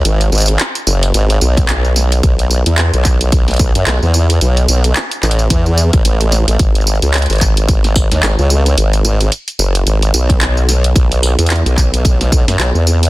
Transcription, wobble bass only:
X:1
M:4/4
L:1/16
Q:"Swing 16ths" 1/4=110
K:G#phr
V:1 name="Wobble bass" clef=bass
G,,,2 G,,,2 z2 F,,,2 G,,,2 B,,,2 B,,,4 | B,,,3 E,,2 B,,,6 F,, B,,, E,,3 | B,,,2 B,,,2 z2 A,,,2 E,,3 A,,, A,,,3 A,,, | G,,,3 C,,2 G,,,6 D,, G,,, C,,3 |
G,,,2 G,,,2 z2 F,,,2 G,,,2 B,,,2 B,,,4 | B,,,3 E,,2 B,,,6 F,, B,,, E,,3 |]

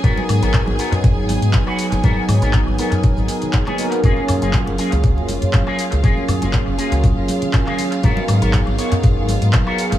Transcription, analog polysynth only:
X:1
M:4/4
L:1/16
Q:"Swing 16ths" 1/4=120
K:G#dor
V:1 name="Analog polysynth"
[F,B,DGA]6 [F,B,DG]8- [F,B,DG]2 | [F,B,DG]6 [F,B,DGA]6- [F,B,DGA] [F,A,B,DG] [F,A,B,DA]2 | [F,A,CEG]6 [F,A,CEG]8- [F,A,CEG]2 | [F,A,CEG]6 [F,A,CEG]8- [F,A,CEG]2 |
[F,B,DGA]6 [F,B,DGA]8- [F,B,DGA]2 |]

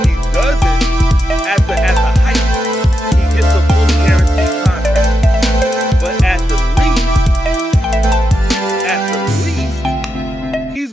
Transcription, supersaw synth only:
X:1
M:4/4
L:1/16
Q:"Swing 16ths" 1/4=156
K:Am
V:1 name="Supersaw synth"
[Eegbd'] z2 [Eegbd'] z2 [Eegbd']3 [Eegbd']2 [Eegbd']2 [Eegbd']3 | [A,ABcg] z2 [A,ABcg] z2 [A,ABcg]3 [A,ABcg]2 [A,ABcb] [A,ABce]2 [A,ABca]2 | [DAcef] z2 [DAcef] z2 [DAcef]3 [DAcef]2 [DAcef]2 [DAcef]3 | [A,ABcg] z2 [A,ABcg] z2 [A,ABcg]3 [A,ABcg]2 [A,ABcg]2 [A,ABcg]3 |
[Eegbd'] z2 [Eegbd'] z2 [Eegbd']3 [Eegbd']2 [Eegbd']2 [Eegbd']3 | [A,ABcg] z2 [A,ABcg] z2 [G,GBfa]3 [G,GBfa]2 [G,GBfa] [G,GBfg]2 [G,GBfb]2 | z16 |]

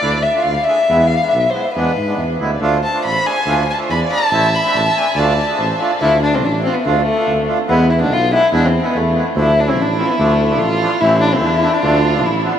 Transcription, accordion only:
X:1
M:2/4
L:1/16
Q:1/4=143
K:none
V:1 name="Accordion"
[A,DE]2 z [A,DF] z2 [A,D^G] z | [^G,B,E]2 z [G,B,D] z2 [G,B,E] z | [^G,B,D]2 z [G,B,D] z2 [G,B,E] z | [A,DF]2 z [A,DF] z2 [A,D^G] z |
[A,DF]2 z [A,DF] z2 [A,D^G] z | [A,CE]2 z [A,CD] z2 [A,CD] z | [A,DF]2 z [A,D^G] z2 [A,DF] z | [A,DF]2 z [A,DF] z2 [A,DF] z |
[A,DF]2 z [A,DF] z2 [A,DF] z | [^G,B,E]2 z [G,B,D] z2 [G,B,D] z | [^G,B,E]2 z [G,B,E] z2 [G,B,E] z | [F,A,D]2 z [F,A,E] z2 [F,A,F] z |
[F,A,D]2 z [F,A,D] z2 [F,A,D] z | [E,A,C]2 z [E,A,C] z2 [E,A,C] z | [F,A,D]2 z [F,A,D] z2 [F,A,B,] z |]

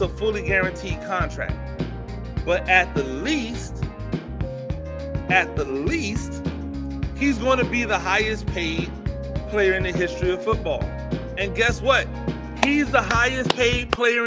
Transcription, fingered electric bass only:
X:1
M:4/4
L:1/16
Q:"Swing 16ths" 1/4=103
K:Ab
V:1 name="Fingered electric bass" clef=bass
C,,8 B,,,2 C,,2 B,,,2 B,,,2 | C,,8 B,,, B,,, z A,,, z C,, C,2 | E,,8 F,,2 E,,2 E,,2 D,,2 | D,,8 B,,,2 D,,4 C,,2- |
C,,8 B,,,2 C,,2 B,,,2 B,,,2 | C,,8 B,,,2 B,,,2 z G,,, C,, D,, |]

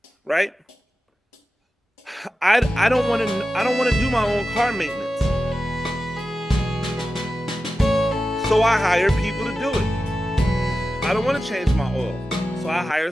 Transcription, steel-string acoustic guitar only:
X:1
M:4/4
L:1/8
Q:1/4=93
K:A
V:1 name="Steel-string acoustic guitar"
z8 | [A,,E,A,CE]3 [A,CE] [A,,E,A,CE]4 | [E,,B,,E,G,B,F]4 [E,,B,,E,G,B,F]4 | [A,,E,A,CE] [A,CE] [A,,E,A,CE] [A,CE] [E,A,CE] [A,CE] [A,,E,A,CE]2 |
[E,,B,,F,G,B,E] [F,G,B,E] [E,,B,,F,G,B,E] [F,G,B,E] [F,G,B,E] [F,G,B,E] [E,,B,,F,G,B,E]2 |]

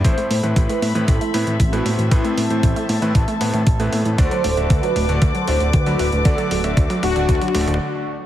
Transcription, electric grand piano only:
X:1
M:4/4
L:1/16
Q:1/4=116
K:Ador
V:1 name="Electric grand piano"
[A,,A,CEc]2 z [A,,A,CEB]4 [A,,A,CEB]2 z [A,,A,CEB]2 z [A,,A,CEB]3 | [A,,A,CEB]2 z [A,,A,CEc]4 [A,,A,CEB]2 z [A,,A,CEB]2 z [A,,A,CEB]3 | [D,A,DFd]2 z [D,A,DFe]4 [D,A,DFd]2 z [D,A,DFd]2 z [D,A,DFd]3 | [D,A,DFd]2 z [D,A,DFe]4 [D,A,DFd]2 z [D,A,DFd]2 z4 |]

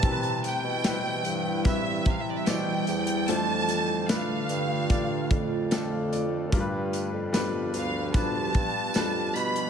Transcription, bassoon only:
X:1
M:4/4
L:1/16
Q:1/4=74
K:C
V:1 name="Bassoon" clef=bass
C,3 B,,3 G,,4 C,2 B,,2 E,,2 | F,,4- F,, z G,,4 F,,6 | G,,3 F,,3 D,,4 G,,2 F,,2 B,,2 |]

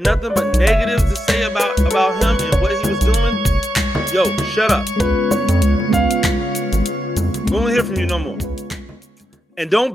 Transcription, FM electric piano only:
X:1
M:4/4
L:1/16
Q:"Swing 16ths" 1/4=97
K:C#phr
V:1 name="FM electric piano"
z16 | z16 | [G,B,C^EB]6 [G,B,CEB]8- [G,B,CEB]2 | [G,B,C^EB]6 [G,B,CEB]6- [G,B,CEB] [G,B,CEc]3 |]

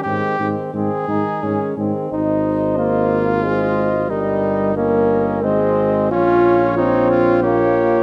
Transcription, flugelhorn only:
X:1
M:3/4
L:1/8
Q:1/4=90
K:Ab
V:1 name="Flugelhorn"
C C C E D C | e4 e2 | e2 e2 e2 | d4 d2 |]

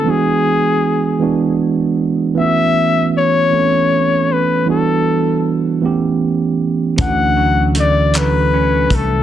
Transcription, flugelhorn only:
X:1
M:6/8
L:1/8
Q:3/8=52
K:Edor
V:1 name="Flugelhorn"
^G4 z2 | e2 c3 B | A2 z4 | f2 d B2 A |]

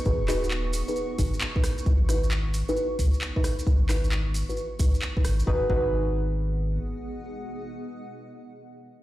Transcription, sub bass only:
X:1
M:4/4
L:1/16
Q:"Swing 16ths" 1/4=133
K:G#m
V:1 name="Sub bass" clef=bass
G,,, D,,,6 z3 G,,, z4 z | C,, G,,,6 z3 C,, z4 z | C,, G,,,6 z3 C,, z3 G,,,2 | G,,, z G,,,8- G,,,2 z4 |
z16 |]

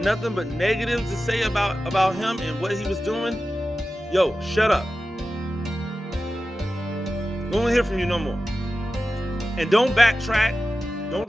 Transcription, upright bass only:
X:1
M:4/4
L:1/16
Q:1/4=64
K:Bb
V:1 name="Upright bass" clef=bass
B,,,2 B,,,2 B,,,2 B,,,3 z B,,,2 D,,2 D,,2 | E,,2 E,,2 E,,2 E,,3 z E,,2 G,,2 F,,,2 | G,,,2 G,,,2 G,,,2 G,,,3 z G,,,2 B,,,2 D,,2 |]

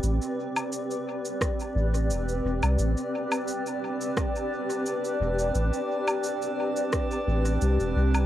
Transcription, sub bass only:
X:1
M:4/4
L:1/16
Q:"Swing 16ths" 1/4=87
K:Am
V:1 name="Sub bass" clef=bass
A,,, z8 z A,,,2 E,,,2 E,,, C,, | A,,, z12 z E,,,2 | A,,, z8 z A,,,2 C,, E,,, C,,2 |]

